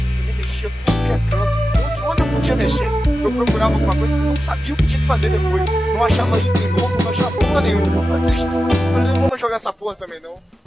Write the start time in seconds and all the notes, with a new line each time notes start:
Already playing: B1
0.43 ride
0.87 A1 E3 B3 D4 G4, snare, ride
1.31 D5, ride
1.74 E5, kick, snare, ride
1.97 D5
2.18 B1 B2 D3 F#3 A3 C#4 D4 A4, kick, ride
2.39 E4
2.61 B4, ride
2.83 A4
3.04 D4, kick, ride
3.27 B3
3.47 C#2 B2 F#3 A3 C#4 D4 E4, snare, ride
3.89 C#4, ride
3.94 D4
4.36 ride
4.79 D2, kick, ride
5.23 F#4, ride
5.67 A4, ride
6.09 F#2 B2 F#3 A3 D4 B4, snare
6.33 snare
6.55 snare
6.77 snare
6.99 snare
7.20 snare
7.38 E2 E3 D4 G#4 D5 E5 G5, kick, ride
7.42 F#3 G3 B3 D4 G4 A4
7.85 B3 E4, ride
8.28 kick, ride
8.70 F#2 E3 B3 D4 G4, snare, ride
9.15 ride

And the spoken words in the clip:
remexia tudo que é canto. Onde, onde eu podia mexer, eu procurava alguma coisa e não sabia o que tinha que fazer depois. Não achava é item novo, não achava porra nenhuma. Eu desisti. Eu não vou mais jogar essa porra também, não.